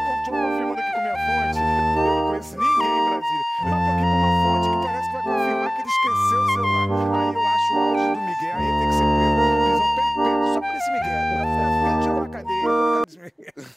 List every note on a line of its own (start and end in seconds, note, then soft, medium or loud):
0.00 0.14 D2 loud
0.00 0.28 A5 medium
0.30 0.71 A#3 medium
0.30 0.72 D4 soft
0.30 0.72 G4 medium
0.30 0.69 G5 medium
0.74 0.95 G5 medium
0.93 1.17 F5 medium
1.13 2.61 D#2 medium
1.13 1.54 G5 loud
1.55 1.98 A5 loud
1.94 2.36 A#3 medium
1.94 2.36 D#4 medium
1.94 2.37 G4 medium
1.94 2.30 A#5 medium
2.59 2.82 D6 loud
2.76 3.18 A#3 medium
2.76 3.18 D#4 soft
2.76 3.19 G4 medium
2.80 3.20 A#5 medium
3.20 3.65 A#5 medium
3.60 5.08 F2 loud
3.60 4.05 A5 loud
4.03 4.89 A#5 loud
4.42 4.83 A3 medium
4.42 4.83 C4 medium
4.42 4.84 F4 medium
4.87 5.29 A5 medium
5.25 5.66 A3 medium
5.25 5.66 C4 soft
5.25 5.66 G4 medium
5.25 5.68 G5 medium
5.66 5.86 A5 medium
5.87 6.09 C6 medium
6.07 7.55 G2 medium
6.07 6.50 D6 loud
6.48 6.57 C6 medium
6.56 6.65 D6 medium
6.64 6.83 C6 medium
6.88 7.30 A#3 medium
6.88 7.30 D4 medium
6.88 7.31 G4 medium
7.11 7.29 A#5 medium
7.34 7.96 A#5 medium
7.72 8.12 A#3 medium
7.72 8.13 D4 medium
7.72 8.13 G4 medium
7.94 8.16 G5 medium
8.15 8.57 A5 medium
8.53 10.01 D2 loud
8.53 10.59 A#5 loud
9.35 9.76 A#3 medium
9.35 9.76 D4 medium
9.35 9.77 A#4 medium
10.16 10.58 A#3 medium
10.16 10.58 D4 medium
10.16 10.58 G4 medium
10.61 10.82 G5 medium
10.80 11.04 F5 medium
10.99 12.47 D#2 medium
10.99 11.45 G5 medium
11.44 12.17 A5 loud
11.80 12.21 A#3 medium
11.80 12.22 D#4 medium
11.80 12.22 G4 medium
12.46 12.68 A#5 medium
12.62 13.04 A#3 medium
12.62 13.04 D#4 medium
12.62 13.04 A#4 medium
12.66 13.04 D6 medium